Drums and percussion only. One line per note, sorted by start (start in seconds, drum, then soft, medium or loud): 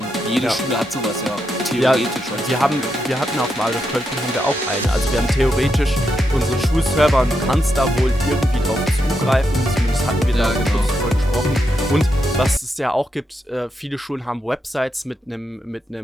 0.03 closed hi-hat soft
0.14 snare medium
0.14 open hi-hat loud
0.14 shaker medium
0.25 closed hi-hat soft
0.25 shaker soft
0.37 kick loud
0.37 snare medium
0.37 closed hi-hat medium
0.37 shaker soft
0.48 closed hi-hat soft
0.48 shaker soft
0.59 snare medium
0.59 open hi-hat loud
0.59 shaker medium
0.70 closed hi-hat soft
0.70 shaker soft
0.81 kick loud
0.81 snare medium
0.81 closed hi-hat medium
0.81 shaker soft
0.93 closed hi-hat soft
1.04 snare medium
1.04 open hi-hat loud
1.04 shaker medium
1.15 closed hi-hat soft
1.15 shaker soft
1.26 kick loud
1.26 snare medium
1.26 closed hi-hat medium
1.26 shaker soft
1.37 snare medium
1.37 closed hi-hat soft
1.49 snare loud
1.49 open hi-hat loud
1.49 shaker medium
1.60 snare medium
1.60 closed hi-hat soft
1.60 shaker soft
1.71 kick loud
1.71 snare loud
1.71 closed hi-hat medium
1.71 shaker soft
1.82 snare medium
1.82 closed hi-hat soft
1.93 snare medium
1.93 open hi-hat loud
1.93 shaker medium
2.05 snare medium
2.05 closed hi-hat soft
2.05 mid tom medium
2.05 shaker soft
2.16 kick loud
2.16 snare medium
2.16 closed hi-hat medium
2.16 shaker soft
2.27 snare medium
2.27 open hi-hat medium
2.27 shaker soft
2.38 snare loud
2.38 open hi-hat loud
2.38 mid tom medium
2.38 shaker medium
2.49 snare medium
2.49 closed hi-hat soft
2.49 shaker soft
2.61 kick loud
2.61 snare loud
2.61 closed hi-hat medium
2.61 shaker soft
2.72 snare medium
2.72 closed hi-hat soft
2.83 snare loud
2.83 open hi-hat loud
2.83 shaker medium
2.94 snare medium
2.94 closed hi-hat soft
2.94 shaker soft
3.05 kick loud
3.05 snare loud
3.05 closed hi-hat medium
3.05 shaker soft
3.11 snare loud
3.16 snare medium
3.16 closed hi-hat soft
3.22 snare medium
3.28 snare loud
3.28 open hi-hat loud
3.28 mid tom medium
3.28 shaker medium
3.33 snare medium
3.39 snare medium
3.39 closed hi-hat soft
3.39 shaker soft
3.44 snare medium
3.50 kick loud
3.50 snare loud
3.50 closed hi-hat medium
3.50 shaker soft
3.56 snare medium
3.61 snare loud
3.61 closed hi-hat soft
3.67 snare loud
3.72 kick medium
3.72 snare loud
3.72 open hi-hat loud
3.72 shaker medium
3.78 snare medium
3.84 snare loud
3.84 closed hi-hat soft
3.84 mid tom medium
3.84 shaker soft
3.89 snare loud
3.95 kick loud
3.95 snare loud
3.95 closed hi-hat medium
3.95 shaker soft
4.00 snare loud
4.06 snare loud
4.06 closed hi-hat soft
4.06 shaker soft
4.12 snare medium
4.17 snare loud
4.17 open hi-hat loud
4.17 shaker medium
4.23 snare loud
4.28 snare loud
4.28 closed hi-hat soft
4.28 shaker soft
4.34 snare medium
4.51 snare medium
4.62 snare medium
4.73 snare medium
4.84 kick loud
4.84 closed hi-hat loud
4.84 crash loud
4.84 ride medium
4.84 shaker soft
4.96 closed hi-hat soft
4.96 shaker soft
5.07 open hi-hat loud
5.07 shaker medium
5.18 closed hi-hat soft
5.18 shaker soft
5.29 kick loud
5.29 clap loud
5.29 closed hi-hat loud
5.29 ride medium
5.29 shaker soft
5.40 closed hi-hat soft
5.40 shaker soft
5.52 open hi-hat loud
5.52 shaker medium
5.63 closed hi-hat soft
5.63 mid tom medium
5.63 shaker soft
5.74 kick loud
5.74 closed hi-hat medium
5.74 ride medium
5.74 shaker soft
5.85 open hi-hat medium
5.85 shaker soft
5.96 open hi-hat loud
5.96 mid tom medium
5.96 shaker medium
6.08 closed hi-hat soft
6.08 shaker soft
6.19 kick loud
6.19 clap loud
6.19 closed hi-hat loud
6.19 ride medium
6.19 shaker soft
6.30 closed hi-hat soft
6.30 shaker soft
6.41 open hi-hat loud
6.41 shaker medium
6.52 closed hi-hat soft
6.52 shaker soft
6.64 kick loud
6.64 closed hi-hat loud
6.64 ride medium
6.64 shaker soft
6.75 closed hi-hat soft
6.75 shaker soft
6.86 open hi-hat loud
6.86 shaker medium
6.97 closed hi-hat soft
6.97 shaker soft
7.08 kick loud
7.08 clap loud
7.08 closed hi-hat loud
7.08 ride medium
7.08 shaker soft
7.20 closed hi-hat soft
7.20 shaker soft
7.31 open hi-hat loud
7.31 shaker medium
7.42 closed hi-hat soft
7.42 shaker soft
7.53 kick loud
7.53 closed hi-hat loud
7.53 ride medium
7.53 shaker soft
7.64 closed hi-hat soft
7.64 shaker soft
7.75 open hi-hat loud
7.75 shaker medium
7.87 closed hi-hat soft
7.87 mid tom medium
7.87 shaker soft
7.98 kick loud
7.98 clap loud
7.98 closed hi-hat loud
7.98 ride medium
7.98 shaker soft
8.09 closed hi-hat soft
8.09 shaker soft
8.20 open hi-hat loud
8.20 shaker medium
8.31 closed hi-hat soft
8.31 shaker soft
8.43 kick loud
8.43 closed hi-hat medium
8.43 ride medium
8.43 shaker soft
8.54 closed hi-hat soft
8.54 shaker soft
8.65 open hi-hat loud
8.65 shaker medium
8.76 closed hi-hat soft
8.76 shaker soft
8.87 kick loud
8.87 clap loud
8.87 closed hi-hat medium
8.87 ride medium
8.87 shaker soft
8.99 closed hi-hat soft
8.99 shaker soft
9.10 open hi-hat loud
9.10 shaker medium
9.21 closed hi-hat soft
9.21 mid tom medium
9.21 shaker soft
9.32 kick loud
9.32 closed hi-hat medium
9.32 ride medium
9.32 shaker soft
9.43 open hi-hat medium
9.43 shaker soft
9.55 open hi-hat loud
9.55 mid tom medium
9.55 shaker medium
9.66 closed hi-hat soft
9.66 shaker soft
9.77 kick loud
9.77 clap loud
9.77 closed hi-hat medium
9.77 ride medium
9.77 shaker soft
9.88 closed hi-hat soft
9.88 shaker soft
9.99 open hi-hat loud
9.99 shaker medium
10.11 closed hi-hat soft
10.11 shaker soft
10.22 kick loud
10.22 closed hi-hat medium
10.22 ride medium
10.22 shaker soft
10.33 closed hi-hat soft
10.33 shaker soft
10.44 open hi-hat loud
10.44 shaker medium
10.55 closed hi-hat soft
10.55 shaker soft
10.66 kick loud
10.66 clap loud
10.66 closed hi-hat medium
10.66 ride medium
10.66 shaker soft
10.78 closed hi-hat soft
10.78 shaker soft
10.89 open hi-hat loud
10.89 shaker medium
11.00 closed hi-hat soft
11.00 shaker soft
11.11 kick loud
11.11 closed hi-hat medium
11.11 ride medium
11.11 shaker soft
11.22 closed hi-hat soft
11.22 shaker soft
11.34 open hi-hat loud
11.34 shaker medium
11.45 closed hi-hat soft
11.45 mid tom medium
11.45 shaker soft
11.56 kick loud
11.56 clap loud
11.56 closed hi-hat medium
11.56 ride medium
11.56 shaker soft
11.67 closed hi-hat soft
11.67 shaker soft
11.78 open hi-hat loud
11.78 shaker medium
11.90 closed hi-hat soft
11.90 shaker soft
12.01 kick loud
12.01 closed hi-hat medium
12.01 ride medium
12.01 shaker soft
12.12 closed hi-hat soft
12.12 shaker soft
12.23 open hi-hat loud
12.23 shaker medium
12.34 closed hi-hat soft
12.34 shaker soft
12.46 kick loud
12.46 clap loud
12.46 closed hi-hat medium
12.46 ride medium
12.46 shaker soft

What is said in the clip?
Und jede ja. Schule hat sowas ja theoretisch ja, heutzutage. Wir, haben, wir hatten auf dem Adolf Kölping haben wir auch eine. Also wir haben theoretisch unseren Schulserver und du kannst da wohl irgendwie drauf zugreifen. Zumindest hatten wir da ja, genau. kurz drüber gesprochen. Und was es ja auch gibt, äh, viele Schulen haben Websites mit einem mit